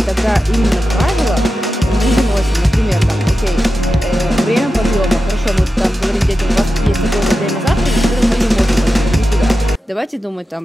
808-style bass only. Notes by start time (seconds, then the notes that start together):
0.00 A#1
0.36 G#1
1.82 G#1
2.92 G#2
3.27 D#1
4.75 D#1
5.84 F1
6.22 D#1
7.67 D#1
8.59 F#1
9.14 G#1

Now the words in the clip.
тогда именно правила мы выносим, например, там, окей, э, время подъема, хорошо, мы там говорим детям, у вас есть такое-то время завтрака, которое мы не можем подвинуть никуда. Давайте думать там.